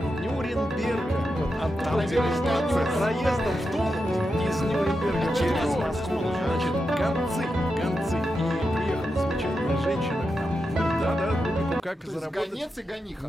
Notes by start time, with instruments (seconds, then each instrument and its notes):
0.01 steel-string acoustic guitar D2 A2 D3 A3 D4 F#4, trombone A3, five-string banjo A4, tin whistle B5, bodhran
0.07 tin whistle A5
0.17 steel-string acoustic guitar D3 A3 D4 F#4, bodhran
0.28 steel-string acoustic guitar D2 A2 D3 A3 D4 F#4, five-string banjo B4, bodhran
0.44 steel-string acoustic guitar D3 A3 D4 F#4, bodhran
0.55 steel-string acoustic guitar D3 A3 D4 F#4, trombone C#4, five-string banjo C#5, tin whistle C#6, bodhran
0.71 steel-string acoustic guitar D3 A3 D4 F#4, trombone B3, five-string banjo B4, bodhran
0.83 steel-string acoustic guitar D2 A2 D3 A3 D4 F#4, trombone A3, five-string banjo A4, tin whistle A5, bodhran
0.97 steel-string acoustic guitar D3 A3 D4 F#4, trombone B3, five-string banjo B4, tin whistle B5, bodhran
1.09 steel-string acoustic guitar E2 B2 E3 G3 B3 D4, trombone C#4, five-string banjo C#5, tin whistle C#6, bodhran
1.24 steel-string acoustic guitar E3 G3 B3 D4, bodhran
1.36 steel-string acoustic guitar E2 B2 E3 G3 B3 D4, trombone B3, five-string banjo B4, tin whistle B5, bodhran
1.51 steel-string acoustic guitar E3 G3 B3 D4, trombone A3, five-string banjo A4, tin whistle A5, bodhran
1.62 steel-string acoustic guitar E3 G3 B3 D4, trombone G3, five-string banjo G4, tin whistle A5, bodhran
1.69 tin whistle G5
1.77 steel-string acoustic guitar E3 G3 B3 D4, bodhran
1.89 steel-string acoustic guitar E2 B2 E3 G3 B3 D4, bodhran
2.04 steel-string acoustic guitar E3 G3 B3 D4, bodhran
2.16 steel-string acoustic guitar E3 G3 B3 E4, trombone B3, five-string banjo B4, tin whistle C#6, bodhran
2.22 tin whistle B5
2.31 steel-string acoustic guitar G3 B3 E4, bodhran
2.42 steel-string acoustic guitar E3 G3 B3 E4, trombone C#4, five-string banjo C#5, tin whistle C#6, bodhran
2.57 steel-string acoustic guitar B3 E4, trombone D4, five-string banjo D5, tin whistle D6, bodhran
2.68 steel-string acoustic guitar E3 G3 B3 E4, trombone C#4, bodhran
2.72 five-string banjo C#5, tin whistle C#6
2.84 steel-string acoustic guitar G3 B3 E4, trombone B3, five-string banjo B4, tin whistle B5, bodhran
2.96 steel-string acoustic guitar E3 G3 B3 E4, trombone A3, five-string banjo A4, tin whistle A5, bodhran
3.12 steel-string acoustic guitar G3 B3 E4, trombone B3, five-string banjo B4, tin whistle B5
3.23 steel-string acoustic guitar D2 A2 D3 A3 D4 F#4, trombone B3, five-string banjo B4, tin whistle B5, bodhran
3.39 trombone A3, steel-string acoustic guitar A3 D4 F#4, five-string banjo A4, tin whistle A5, bodhran
3.44 steel-string acoustic guitar D3
3.51 steel-string acoustic guitar D2 A2 D3 A3 D4 F#4, trombone F#3, five-string banjo F#4, tin whistle F#5, bodhran
3.66 steel-string acoustic guitar D3 A3 D4 F#4, trombone G3, tin whistle G5, bodhran
3.77 steel-string acoustic guitar D3 A3 D4 F#4, trombone A3, five-string banjo A4, tin whistle A5, bodhran
3.93 steel-string acoustic guitar D3 A3 D4 F#4, trombone A3, five-string banjo A4, tin whistle A5, bodhran
4.05 steel-string acoustic guitar D2 A2 D3 A3 D4 F#4, trombone F#3, five-string banjo F#4, tin whistle A5, bodhran
4.11 tin whistle F#5
4.20 steel-string acoustic guitar D3 A3 D4 F#4, bodhran
4.32 steel-string acoustic guitar C#3 E3 A3 C#4 E4, trombone A3, five-string banjo A4, tin whistle A5, bodhran
4.47 steel-string acoustic guitar C#4 E4, bodhran
4.51 steel-string acoustic guitar A3
4.59 steel-string acoustic guitar C#3 E3 A3 C#4 E4, bodhran
4.74 steel-string acoustic guitar A3 C#4 E4, trombone D4, five-string banjo D5, tin whistle D6, bodhran
4.86 steel-string acoustic guitar E3 A3 E4, trombone C#4, five-string banjo C#5, tin whistle C#6, bodhran
5.01 trombone B3, steel-string acoustic guitar C#4 E4, five-string banjo B4, tin whistle B5, bodhran
5.05 steel-string acoustic guitar A3
5.12 steel-string acoustic guitar C#3 E3 A3 C#4 E4, trombone A3, five-string banjo A4, tin whistle A5, bodhran
5.28 steel-string acoustic guitar A3 C#4 E4, trombone B3, five-string banjo B4, tin whistle B5, bodhran
5.39 steel-string acoustic guitar D2 A2 D3 A3 D4 F#4, trombone B3, five-string banjo B4, tin whistle B5, bodhran
5.55 steel-string acoustic guitar D3 A3 D4 F#4, trombone A3, five-string banjo A4, tin whistle A5, bodhran
5.66 steel-string acoustic guitar D2 A2 D3 A3 D4 F#4, trombone F#3, five-string banjo F#4, tin whistle F#5, bodhran
5.81 steel-string acoustic guitar D3 A3 D4 F#4, trombone G3, tin whistle G5, bodhran
5.92 steel-string acoustic guitar D3 A3 D4 F#4, trombone A3, five-string banjo A4, tin whistle A5, bodhran
6.08 steel-string acoustic guitar D3 A3 D4 F#4, trombone A3, five-string banjo A4, tin whistle A5
6.20 steel-string acoustic guitar D2 A2 D3 A3 D4 F#4, trombone F#3, five-string banjo F#4, tin whistle A5, bodhran
6.25 tin whistle F#5
6.35 steel-string acoustic guitar D3 A3 D4 F#4, bodhran
6.46 steel-string acoustic guitar E3 G3 B3 E4, trombone B3, five-string banjo B4, tin whistle B5, bodhran
6.62 steel-string acoustic guitar G3 B3 E4, bodhran
6.73 steel-string acoustic guitar E3 G3 B3 E4, trombone C#4, five-string banjo C#5, tin whistle C#6, bodhran
6.88 steel-string acoustic guitar B3 E4, trombone D4, five-string banjo D5, tin whistle D6, bodhran
6.93 steel-string acoustic guitar G3
7.00 steel-string acoustic guitar E3 G3 B3, trombone C#4, five-string banjo C#5, tin whistle C#6, bodhran
7.04 steel-string acoustic guitar E4
7.15 steel-string acoustic guitar G3 B3 E4, trombone B3, five-string banjo B4, tin whistle B5, bodhran
7.27 steel-string acoustic guitar E3 G3 B3, trombone A3, five-string banjo A4, tin whistle A5, bodhran
7.31 steel-string acoustic guitar E4
7.43 trombone B3, steel-string acoustic guitar B3 E4, five-string banjo B4, tin whistle B5, bodhran
7.47 steel-string acoustic guitar G3
7.54 steel-string acoustic guitar E3 A3 C#4 E4, trombone B3, five-string banjo B4, tin whistle B5, bodhran
7.70 trombone A3, steel-string acoustic guitar A3 C#4 E4, five-string banjo A4, tin whistle A5
7.81 steel-string acoustic guitar E3 A3 C#4 E4, trombone F#3, five-string banjo F#4, tin whistle F#5, bodhran
7.96 trombone G3, steel-string acoustic guitar C#4 E4, five-string banjo G4, tin whistle G5, bodhran
8.01 steel-string acoustic guitar A3
8.07 steel-string acoustic guitar E3 A3 C#4 E4, trombone A3, five-string banjo A4, tin whistle A5, bodhran
8.23 trombone A3, steel-string acoustic guitar A3 C#4 E4, five-string banjo A4, tin whistle A5, bodhran
8.34 steel-string acoustic guitar E3 A3 C#4 E4, trombone E3, five-string banjo E4, tin whistle E5, bodhran
8.51 steel-string acoustic guitar A3 C#4 E4, five-string banjo G4, bodhran
8.62 steel-string acoustic guitar D2 A2 D3 A3 D4 F#4, trombone A3, five-string banjo A4, tin whistle B5, bodhran
8.66 tin whistle A5
8.76 steel-string acoustic guitar D3 A3 D4 F#4, bodhran
8.87 steel-string acoustic guitar D2 A2 D3 A3 D4 F#4, bodhran
9.02 steel-string acoustic guitar D3 A3 D4 F#4, bodhran
9.14 steel-string acoustic guitar D3 A3 D4 F#4, trombone C#4, five-string banjo C#5, tin whistle C#6, bodhran
9.29 steel-string acoustic guitar D3 A3 D4 F#4, trombone B3, five-string banjo B4, bodhran
9.42 steel-string acoustic guitar D2 A2 D3 A3 D4 F#4, trombone A3, five-string banjo A4, tin whistle A5, bodhran
9.56 steel-string acoustic guitar D3 A3 D4 F#4, trombone B3, five-string banjo B4, tin whistle B5, bodhran
9.67 steel-string acoustic guitar E2 B2 E3 G3 B3 D4, trombone C#4, five-string banjo C#5, tin whistle C#6, bodhran
9.83 steel-string acoustic guitar E3 G3 B3 D4, five-string banjo C#5, bodhran
9.95 steel-string acoustic guitar E2 B2 E3 G3 B3 D4, trombone B3, five-string banjo B4, tin whistle B5, bodhran
10.10 steel-string acoustic guitar E3 G3 B3 D4, trombone A3, five-string banjo A4, tin whistle A5, bodhran
10.22 steel-string acoustic guitar E3 G3 B3 D4, trombone G3, five-string banjo G4, tin whistle A5, bodhran
10.26 tin whistle G5
10.37 steel-string acoustic guitar E3 G3 B3 D4, bodhran
10.49 steel-string acoustic guitar E2 B2 E3 G3 B3 D4, bodhran
10.64 steel-string acoustic guitar E3 G3 B3 D4, bodhran
10.76 steel-string acoustic guitar A2 E3 A3 C#4 E4, trombone E4, five-string banjo E5, tin whistle F#6, bodhran
10.82 tin whistle E6
10.90 steel-string acoustic guitar A3 C#4 E4, bodhran
11.02 steel-string acoustic guitar E3 A3 C#4 E4, trombone C#4, five-string banjo C#5, tin whistle E6, bodhran
11.07 tin whistle C#6
11.17 steel-string acoustic guitar A3 C#4 E4, bodhran
11.29 steel-string acoustic guitar A2 E3 A3 C#4 E4, trombone B3, five-string banjo B4, tin whistle B5, bodhran
11.45 trombone A3, steel-string acoustic guitar A3 C#4 E4, five-string banjo A4, tin whistle A5, bodhran
11.56 steel-string acoustic guitar E3 A3 C#4, trombone C#4, five-string banjo C#5, tin whistle C#6, bodhran
11.60 steel-string acoustic guitar E4
11.71 steel-string acoustic guitar A3 C#4 E4, trombone B3, five-string banjo B4, bodhran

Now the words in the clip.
Нюрнберга, вот оттуда, где был Проверочная процесс, Нюра. проездом в Тулу из Нюрнберга в Через Тулу. Москву. Значит, гонцы, гонцы. И приехала замечательная женщина к нам. Да-да, в рубрику «Как То есть заработать гонец и гониха.